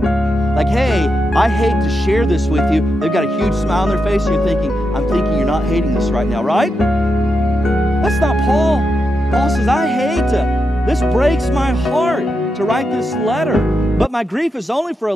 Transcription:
0.02 1.26 C#2 medium
0.02 1.26 G#2 soft
0.02 3.38 F3 medium
0.02 0.83 G#3 medium
0.02 3.38 G#3 medium
0.02 3.37 C#4 medium
0.02 0.83 F4 medium
0.02 10.13 G#4 medium
0.02 0.84 C#5 medium
0.02 0.85 F5 medium
0.87 1.68 F3 medium
0.87 1.68 G#3 medium
0.87 1.68 G#4 medium
0.87 1.29 F#5 medium
1.30 2.11 C#2 medium
1.30 2.54 G#5 loud
1.71 2.52 G#3 medium
1.71 2.52 F4 soft
1.71 2.53 C#5 medium
2.14 2.95 C#2 medium
2.57 3.37 G#3 medium
2.57 3.37 F4 medium
2.57 3.38 C#5 medium
2.57 2.72 F5 medium
3.01 3.81 D#5 loud
3.40 4.64 G#1 loud
3.40 4.64 G#2 soft
3.40 4.64 D#3 soft
3.40 6.76 F#3 medium
3.40 4.21 G#3 medium
3.40 6.77 B3 medium
3.40 6.76 D#4 medium
3.40 4.21 F#4 medium
3.40 4.22 B4 medium
3.87 4.28 D#5 medium
4.25 5.06 G#3 medium
4.25 5.06 F#4 medium
4.25 4.69 C#5 medium
4.25 5.07 C#5 medium
4.68 5.49 G#1 medium
4.68 5.13 B4 medium
5.10 5.90 G#3 medium
5.10 5.91 F#4 medium
5.10 5.91 B4 medium
5.10 6.38 D#5 medium
5.53 6.33 G#1 medium
5.95 6.75 G#3 medium
5.95 6.75 F#4 medium
5.95 6.76 B4 medium
6.78 8.02 C#2 medium
6.78 8.02 G#2 medium
6.78 10.14 F3 medium
6.78 10.14 G#3 medium
6.78 7.59 G#3 medium
6.78 10.14 C#4 medium
6.78 7.60 F4 medium
6.78 7.60 C#5 medium
6.78 7.61 F5 medium
7.64 8.45 F3 medium
7.64 8.44 G#3 medium
7.64 8.45 A#4 medium
7.64 8.08 F#5 medium
8.05 8.86 C#2 medium
8.05 9.35 G#5 loud
8.47 9.28 G#3 medium
8.47 9.29 F4 medium
8.47 9.29 C#5 medium
8.89 9.70 C#2 medium
9.31 10.13 F3 medium
9.31 10.12 G#3 medium
9.31 10.13 C#5 medium
9.31 9.57 F5 medium
9.55 9.76 G#5 medium
9.76 12.68 F#5 loud
10.15 11.39 B1 loud
10.15 13.51 D#3 medium
10.15 13.51 F#3 medium
10.15 10.97 B3 medium
10.15 13.51 B3 medium
10.15 13.51 F#4 medium
10.15 10.97 F#4 medium
10.15 10.98 D#5 medium
11.00 11.81 B3 medium
11.00 11.82 F#4 medium
11.00 11.82 D#5 medium
11.43 11.83 B1 medium
11.43 11.83 C#5 medium
11.85 12.66 B3 medium
11.85 12.66 F#4 medium
11.85 12.67 D#5 medium
12.06 12.27 F5 medium
12.27 12.67 F#5 medium
12.69 13.50 B3 medium
12.69 13.51 F#4 medium
12.69 13.51 F5 medium
12.91 13.11 F#5 medium
13.12 13.52 G#5 medium
13.53 14.07 G#1 loud
13.53 14.07 G#2 medium
13.53 14.07 D#3 medium
13.53 14.07 F#3 medium
13.53 14.07 B3 medium
13.53 14.07 D#4 medium
13.53 14.07 G#4 medium
13.53 14.07 D#5 medium
13.53 14.07 G#5 medium
14.00 14.07 D#4 medium

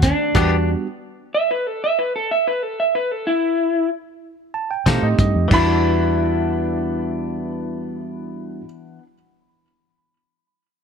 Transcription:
0.00 0.11 D#2 medium
0.00 0.31 D#3 medium
0.00 0.31 A3 medium
0.00 0.31 C4 medium
0.00 0.69 D4 medium
0.00 0.31 A4 medium
0.00 kick medium
0.00 snare soft
0.00 closed hi-hat medium
0.34 0.74 E2 loud
0.34 0.55 E3 medium
0.34 0.86 G3 medium
0.34 0.86 B3 medium
0.34 0.55 B3 medium
0.34 0.86 D4 medium
0.34 0.55 D4 medium
0.34 0.86 F#4 medium
0.34 0.56 G4 medium
0.34 kick loud
0.34 closed hi-hat medium
0.34 crash medium
1.34 1.49 E5 medium
1.51 1.67 B4 medium
1.67 1.82 A4 medium
1.84 1.98 E5 medium
1.99 2.14 B4 medium
2.16 2.30 A4 medium
2.31 2.46 E5 medium
2.47 2.63 B4 medium
2.63 2.78 A4 medium
2.80 2.94 E5 medium
2.95 3.12 B4 medium
3.12 3.26 A4 medium
3.27 3.89 E4 loud
4.54 4.73 A5 medium
4.71 4.89 G5 medium
4.86 5.02 B2 medium
4.86 5.06 F3 medium
4.86 5.51 A3 medium
4.86 5.51 C4 medium
4.86 5.07 C4 medium
4.86 5.51 D#4 medium
4.86 5.07 D#4 medium
4.86 5.52 G4 medium
4.86 5.07 A4 medium
4.86 5.02 F5 medium
4.86 kick medium
4.86 snare loud
4.86 closed hi-hat medium
4.86 tambourine loud
5.02 5.17 A2 medium
5.02 5.18 D#5 medium
5.19 5.34 G2 medium
5.19 5.50 D#5 medium
5.19 kick medium
5.19 closed hi-hat medium
5.35 5.49 F2 medium
5.48 8.61 E2 medium
5.48 8.98 E3 medium
5.48 8.60 G3 medium
5.48 8.61 B3 medium
5.48 kick loud
5.48 crash medium
5.52 9.02 B3 medium
5.52 8.63 D4 medium
5.52 9.06 D4 medium
5.52 8.64 E4 medium
5.52 8.64 F#4 medium
5.52 8.64 B5 loud

